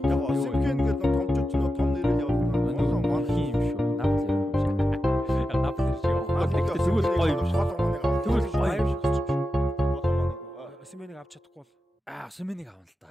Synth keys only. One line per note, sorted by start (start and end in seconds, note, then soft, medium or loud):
0.04 0.19 C#4 loud
0.04 0.19 F4 loud
0.04 0.19 G#4 loud
0.29 0.44 C#4 medium
0.29 0.44 F4 medium
0.29 0.44 G#4 medium
0.54 0.69 C#4 medium
0.54 0.69 F4 medium
0.54 0.69 G#4 medium
0.79 0.94 C#4 medium
0.79 0.94 F4 medium
0.79 0.94 G#4 medium
1.04 1.19 C#4 loud
1.04 1.19 F4 loud
1.04 1.19 A#4 loud
1.29 1.44 C#4 medium
1.29 1.44 F4 medium
1.29 1.44 G#4 medium
1.54 1.69 C#4 medium
1.54 1.69 F4 medium
1.54 1.69 G#4 loud
1.79 1.94 C#4 medium
1.79 1.94 F4 medium
1.79 1.94 G#4 medium
2.04 2.19 D4 loud
2.04 2.19 F4 loud
2.04 2.19 A#4 loud
2.29 2.44 D4 medium
2.29 2.44 F4 medium
2.29 2.44 G4 medium
2.54 2.69 D4 medium
2.54 2.69 F4 medium
2.54 2.69 A#4 medium
2.79 2.94 D4 medium
2.79 2.94 F4 medium
2.79 2.94 A#4 medium
3.04 3.19 D4 loud
3.04 3.19 F4 loud
3.04 3.19 A#4 loud
3.29 3.44 D4 medium
3.29 3.44 F4 medium
3.29 3.44 A4 loud
3.54 3.69 D4 medium
3.54 3.69 F4 medium
3.54 3.69 A#4 loud
3.79 3.94 D4 medium
3.79 3.94 F4 medium
3.79 3.94 A#4 medium
4.04 4.19 D4 loud
4.04 4.19 G4 loud
4.04 4.19 A#4 loud
4.29 4.44 D4 medium
4.29 4.44 G4 medium
4.29 4.44 A#4 medium
4.54 4.69 D4 medium
4.54 4.69 G4 medium
4.54 4.69 C5 medium
4.79 4.94 D4 medium
4.79 4.94 G4 medium
4.79 4.94 A#4 medium
5.04 5.19 E4 loud
5.04 5.19 G4 loud
5.04 5.19 C5 loud
5.29 5.44 E4 medium
5.29 5.44 G4 medium
5.29 5.44 C5 medium
5.54 5.69 E4 medium
5.54 5.69 G4 medium
5.54 5.69 C5 loud
5.79 5.94 E4 medium
5.79 5.94 G4 medium
5.79 5.94 D5 medium
6.04 6.19 F4 loud
6.04 6.19 A4 loud
6.04 6.19 C5 loud
6.29 6.44 F4 medium
6.29 6.44 A4 medium
6.29 6.44 C5 medium
6.54 6.69 F4 medium
6.54 6.69 A4 medium
6.54 6.69 C5 medium
6.79 6.94 F4 medium
6.79 6.94 A4 medium
6.79 6.94 C5 medium
7.04 7.19 F4 loud
7.04 7.19 A4 loud
7.04 7.19 C5 loud
7.29 7.44 F4 medium
7.29 7.44 A4 medium
7.29 7.44 D5 medium
7.54 7.69 F4 medium
7.54 7.69 A4 medium
7.54 7.69 D5 loud
7.79 7.94 F4 medium
7.79 7.94 A4 medium
7.79 7.94 C5 medium
8.04 8.19 F4 loud
8.04 8.19 G#4 loud
8.04 8.19 C#5 loud
8.29 8.44 F4 medium
8.29 8.44 G#4 medium
8.29 8.44 A#4 loud
8.54 8.69 F4 medium
8.54 8.69 G#4 medium
8.54 8.69 D#5 loud
8.79 8.94 F4 medium
8.79 8.94 G#4 medium
8.79 8.94 C#5 loud
9.04 9.19 F4 loud
9.04 9.19 G#4 loud
9.04 9.19 C#5 loud
9.29 9.44 F4 medium
9.29 9.44 G#4 medium
9.29 9.44 C#5 loud
9.54 9.69 F4 medium
9.54 9.69 G#4 medium
9.54 9.69 C#5 loud
9.79 9.94 F4 medium
9.79 9.94 G#4 medium
9.79 9.94 C#5 loud
10.04 10.27 F4 medium
10.04 10.27 A4 medium
10.04 10.27 C5 medium